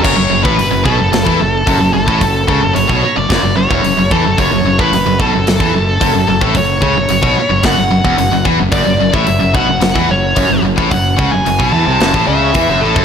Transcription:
<<
  \new Staff \with { instrumentName = "Lead electric guitar" } { \time 4/4 \key fis \minor \tempo 4 = 110 cis''8. b'8. a'2 a'8~ | a'4 cis''8 cis''16 d''8. cis''4 a'8 | cis''8. b'8. a'2 a'8 | cis''2 fis''4. r8 |
d''8. e''8. fis''4 cis''4 r8 | fis''8. gis''8. a''4 e''4 a'8 | }
  \new Staff \with { instrumentName = "Distorted electric guitar" } { \clef bass \time 4/4 \key fis \minor fis,16 fis,16 fis,16 a,16 fis,16 fis,16 b,16 fis,16 fis,16 e16 fis,8 fis,16 fis,16 fis,16 a,16 | fis,8 cis16 fis,16 fis,16 b,16 r16 fis,16 fis,16 fis,16 fis,16 e,16 fis,16 fis,16 e16 fis,16 | fis,16 fis,16 fis,16 a,16 fis,16 fis,16 b,16 fis,16 fis,16 e16 fis,8 fis,16 fis,16 fis,16 a,16 | fis,8 cis16 fis,16 fis,16 b,16 r16 fis,16 fis,16 fis,16 fis,16 e,16 fis,16 fis,16 e16 fis,16 |
fis,16 fis,16 fis,16 a,16 fis,16 fis,16 b,16 fis,16 fis,16 e16 fis,8 fis,16 fis,16 fis,16 a,16 | fis,8 cis16 fis,16 fis,16 b,16 e16 bis,16 fis,16 a,16 cis8 e16 fis,16 a,16 fis,16 | }
  \new Staff \with { instrumentName = "Distorted electric guitar" } { \clef bass \time 4/4 \key fis \minor fis,16 fis,16 fis,16 a,16 fis,16 fis,16 b,16 fis,16 fis,16 e16 fis,8 fis,16 fis,16 fis,16 a,16 | fis,8 cis16 fis,16 fis,16 b,16 r16 fis,16 fis,16 fis,16 fis,16 e,16 fis,16 fis,16 e16 fis,16 | fis,16 fis,16 fis,16 a,16 fis,16 fis,16 b,16 fis,16 fis,16 e16 fis,8 fis,16 fis,16 fis,16 a,16 | fis,8 cis16 fis,16 fis,16 b,16 r16 fis,16 fis,16 fis,16 fis,16 e,16 fis,16 fis,16 e16 fis,16 |
fis,16 fis,16 fis,16 a,16 fis,16 fis,16 b,16 fis,16 fis,16 e16 fis,8 fis,16 fis,16 fis,16 a,16 | fis,8 cis16 fis,16 fis,16 b,16 e16 bis,16 fis,16 a,16 cis8 e16 fis,16 a,16 fis,16 | }
  \new Staff \with { instrumentName = "Fingered electric bass" } { \clef bass \time 4/4 \key fis \minor fis,,16 fis,,16 fis,,16 a,,16 fis,,16 fis,,16 b,,16 fis,,16 fis,,16 e,16 fis,,8 fis,,16 fis,,16 fis,,16 a,,16 | fis,,8 cis,16 fis,,16 fis,,16 b,,16 r16 fis,,16 fis,,16 fis,,16 fis,,16 e,,16 fis,,16 fis,,16 e,16 fis,,16 | fis,,16 fis,,16 fis,,16 a,,16 fis,,16 fis,,16 b,,16 fis,,16 fis,,16 e,16 fis,,8 fis,,16 fis,,16 fis,,16 a,,16 | fis,,8 cis,16 fis,,16 fis,,16 b,,16 r16 fis,,16 fis,,16 fis,,16 fis,,16 e,,16 fis,,16 fis,,16 e,16 fis,,16 |
fis,,16 fis,,16 fis,,16 a,,16 fis,,16 fis,,16 b,,16 fis,,16 fis,,16 e,16 fis,,8 fis,,16 fis,,16 fis,,16 a,,16 | fis,,8 cis,16 fis,,16 fis,,16 b,,16 e,16 bis,,16 fis,,16 a,,16 cis,8 e,16 fis,,16 a,,16 fis,,16 | }
  \new DrumStaff \with { instrumentName = "Drums" } \drummode { \time 4/4 <cymc bd>8. bd16 hho8 bd8 <hho sn>16 bd8. <hho bd>8. bd16 | <hho bd>8 bd8 hho16 bd8. <hho bd sn>8. bd16 hho8 bd8 | <hho bd>8. bd16 hho8 bd8 <hho sn>16 bd8. <hho bd>8. bd16 | <hho bd>8 bd8 hho16 bd8. <hho bd sn>8. bd16 hho8 bd8 |
<hho bd>8. bd16 hho8 bd8 <hho sn>16 bd8. <hho bd>8. bd16 | <hho bd>8 bd8 hho16 bd8. <hho sn>16 bd8. <hho bd>8. bd16 | }
>>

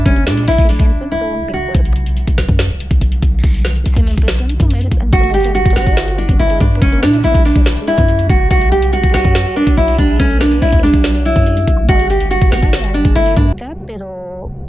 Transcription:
<<
  \new Staff \with { instrumentName = "Nylon-string guitar" } { \time 4/4 \key b \minor \tempo 4 = 142 cis'8 d'8 e'8 d'4 e'4 fis'8 | r1 | r1 | fis'8 g'8 fis'8 fis'4 d'8 e'8 d'8 |
cis'8 d'8 e'8 d'4 e'4 fis'8 | fis'8 g'8 fis'8 fis'4 d'8 e'8 d'8 | cis'8 d'8 e'8 d'4 e'4. | fis'8 g'8 fis'8 fis'4 d'8 e'8 d'8 | }
  \new Staff \with { instrumentName = "808-style bass" } { \clef bass \time 4/4 \key b \minor fis,,8 ais,8 ais,,16 ais,,8 ais,,16 r2 | b,,4~ b,,16 b,,16 b,,16 fis,8 r8 b,,16 b,,8 b,,8 | b,,4 b,,16 d,8 b,,4 fis,8. b,,8 | g,,4~ g,,16 g,,16 g,,16 g,,4 g,,16 g,,8 g,8 |
fis,,8 ais,8 ais,,16 ais,,8 ais,,8 r8 fis,8. fis,,8 | b,,4~ b,,16 b,,16 b,,16 fis,8 r8 b,,16 b,,8 b,,8 | b,,4 b,,16 d,8 b,,4 fis,8. b,,8 | g,,4~ g,,16 g,,16 g,,16 g,,4 g,,16 g,,8 g,8 | }
  \new DrumStaff \with { instrumentName = "Drums" } \drummode { \time 4/4 <hh bd>16 hh16 <hh sn>16 hh16 hh16 <hh bd>16 hho16 bd16 r4 r4 | <hh bd>16 hh16 hh16 hh16 hh16 <hh bd>16 <hh sn>16 bd16 <hh sn>16 hh16 hh16 <hh bd>16 hh16 hh16 <hh bd>8 | <hh bd>16 hh16 <hh sn>16 hh16 hh16 <hh bd>16 hho16 bd16 <hh sn>16 hh16 hh16 <hh bd>16 hh16 hh16 <hh bd>8 | <hh bd>16 hh16 hh16 hh16 hh16 <hh bd>16 <hh sn>16 bd16 <hh sn>16 hh16 hh16 <hh bd>16 hh16 hh16 <hh bd>8 |
<hh bd>16 hh16 <hh sn>16 hh16 hh16 <hh bd>16 hho16 bd16 <hh sn>16 hh16 hh16 <hh bd>16 hh16 hh16 <hh bd>8 | <hh bd>16 hh16 hh16 hh16 hh16 <hh bd>16 <hh sn>16 bd16 <hh sn>16 hh16 hh16 <hh bd>16 hh16 hh16 <hh bd>8 | <hh bd>16 hh16 <hh sn>16 hh16 hh16 <hh bd>16 hho16 bd16 <hh sn>16 hh16 hh16 <hh bd>16 hh16 hh16 <hh bd>8 | <hh bd>16 hh16 hh16 hh16 hh16 <hh bd>16 <hh sn>16 bd16 <hh sn>16 hh16 hh16 <hh bd>16 hh16 hh16 <hh bd>8 | }
>>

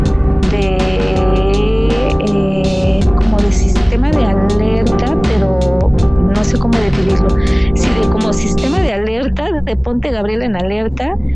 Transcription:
<<
  \new Staff \with { instrumentName = "Tine electric piano" } { \time 4/4 \key g \minor \tempo 4 = 81 <ees c' d' g'>4. <ees c' d' g'>4 <ees c' d' g'>4. | <f bes d' g'>4. <f bes d' g'>4 <f bes d' g'>4. | <f bes d' g'>4. <f bes d' g'>4 <f bes d' g'>4. | }
  \new Staff \with { instrumentName = "Upright bass" } { \clef bass \time 4/4 \key g \minor g,,4. g,,4 r4 g,,8 | g,,4. g,,4 r8 c,4 | g,,4. g,,4 r4. | }
  \new DrumStaff \with { instrumentName = "Drums" } \drummode { \time 4/4 <hh bd>8 <hh sn>16 hh16 <hh sn>16 sn16 <hh bd>16 hh16 hh8 <hh sn>16 hh16 hh8 hho16 bd16 | <hh bd>16 sn16 <hh sn>8 <hh sn>8 <hh bd>8 hh8 hh16 hh16 <hh sn>8 hh16 bd16 | <hh bd>8 <hh sn>16 hh16 <hh sn>16 sn16 <hh bd>16 hh16 hh8 <hh sn>16 hh16 hh8 hho16 bd16 | }
>>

